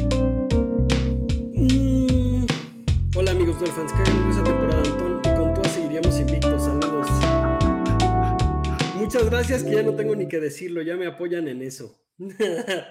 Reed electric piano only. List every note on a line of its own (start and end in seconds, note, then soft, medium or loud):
0.00 0.87 G3 soft
0.00 0.12 C4 soft
0.00 0.88 D4 medium
0.00 2.90 D5 medium
0.12 0.49 C4 medium
0.12 0.52 C5 medium
0.51 2.06 A#3 medium
0.51 2.05 A#4 medium
4.07 5.21 G3 medium
4.07 5.21 A3 medium
4.07 5.21 D4 medium
4.07 5.22 E4 medium
4.40 4.46 B4 medium
4.46 5.22 C4 medium
4.46 5.27 C5 medium
5.25 6.00 E4 medium
5.25 6.06 E5 medium
6.04 6.41 D4 medium
6.04 6.41 D5 medium
6.43 7.19 D4 medium
6.43 7.25 D5 medium
7.23 7.62 E4 medium
7.23 7.98 E5 loud
7.62 8.19 F#3 medium
7.62 8.19 C4 soft
7.62 8.19 E4 medium
8.02 9.16 F#4 medium
8.02 9.16 F#5 medium
9.56 10.31 D3 medium
9.56 10.31 D4 soft
9.56 10.31 F4 medium
9.62 10.31 G4 medium
9.62 10.31 C5 medium
9.62 10.31 E5 medium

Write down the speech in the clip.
Mmm... Hola amigos Dolphins, qué grandiosa temporada, Antón. Y con todas seguiríamos invictos. Saludos. Muchas gracias, que ya no tengo ni que decirlo, ya me apoyan en eso.